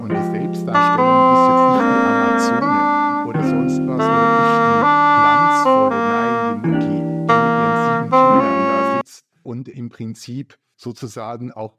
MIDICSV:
0, 0, Header, 1, 3, 480
1, 0, Start_track
1, 0, Tempo, 821918
1, 60, Time_signature, 4, 2, 24, 8
1, 5263, End_track
2, 0, Start_track
2, 0, Title_t, "Hollow-body jazz guitar"
2, 0, Program_c, 0, 26
2, 0, Note_on_c, 0, 60, 31
2, 0, Note_on_c, 0, 62, 34
2, 57, Note_on_c, 0, 53, 34
2, 60, Note_off_c, 0, 60, 0
2, 64, Note_off_c, 0, 62, 0
2, 66, Note_on_c, 0, 56, 32
2, 85, Note_on_c, 0, 67, 35
2, 1016, Note_on_c, 0, 46, 35
2, 1017, Note_off_c, 0, 56, 0
2, 1019, Note_off_c, 0, 53, 0
2, 1024, Note_on_c, 0, 56, 35
2, 1031, Note_on_c, 0, 60, 38
2, 1033, Note_off_c, 0, 67, 0
2, 1041, Note_on_c, 0, 62, 39
2, 1952, Note_on_c, 0, 51, 41
2, 1977, Note_off_c, 0, 56, 0
2, 1978, Note_off_c, 0, 46, 0
2, 1980, Note_on_c, 0, 55, 38
2, 1986, Note_off_c, 0, 60, 0
2, 1991, Note_off_c, 0, 62, 0
2, 2000, Note_on_c, 0, 60, 41
2, 2020, Note_on_c, 0, 65, 42
2, 3876, Note_off_c, 0, 51, 0
2, 3879, Note_on_c, 0, 52, 35
2, 3899, Note_off_c, 0, 55, 0
2, 3903, Note_on_c, 0, 58, 34
2, 3909, Note_off_c, 0, 60, 0
2, 3919, Note_off_c, 0, 65, 0
2, 3926, Note_on_c, 0, 62, 36
2, 3942, Note_on_c, 0, 67, 37
2, 4848, Note_on_c, 0, 45, 46
2, 4849, Note_off_c, 0, 52, 0
2, 4860, Note_off_c, 0, 58, 0
2, 4863, Note_on_c, 0, 55, 41
2, 4868, Note_off_c, 0, 62, 0
2, 4870, Note_on_c, 0, 61, 46
2, 4876, Note_off_c, 0, 67, 0
2, 4878, Note_on_c, 0, 65, 50
2, 5263, Note_off_c, 0, 45, 0
2, 5263, Note_off_c, 0, 55, 0
2, 5263, Note_off_c, 0, 61, 0
2, 5263, Note_off_c, 0, 65, 0
2, 5263, End_track
3, 0, Start_track
3, 0, Title_t, "Tenor saxophone"
3, 0, Program_c, 1, 66
3, 436, Note_on_c, 1, 62, 71
3, 554, Note_off_c, 1, 62, 0
3, 572, Note_on_c, 1, 60, 69
3, 1052, Note_on_c, 1, 58, 62
3, 1061, Note_off_c, 1, 60, 0
3, 1516, Note_off_c, 1, 58, 0
3, 1525, Note_on_c, 1, 62, 60
3, 1894, Note_off_c, 1, 62, 0
3, 2330, Note_on_c, 1, 58, 72
3, 2820, Note_on_c, 1, 62, 83
3, 2828, Note_off_c, 1, 58, 0
3, 3285, Note_off_c, 1, 62, 0
3, 3300, Note_on_c, 1, 60, 62
3, 3425, Note_off_c, 1, 60, 0
3, 3445, Note_on_c, 1, 58, 59
3, 3814, Note_off_c, 1, 58, 0
3, 4258, Note_on_c, 1, 58, 65
3, 4700, Note_off_c, 1, 58, 0
3, 4742, Note_on_c, 1, 60, 67
3, 4905, Note_on_c, 1, 61, 71
3, 4914, Note_off_c, 1, 60, 0
3, 5263, Note_off_c, 1, 61, 0
3, 5263, End_track
0, 0, End_of_file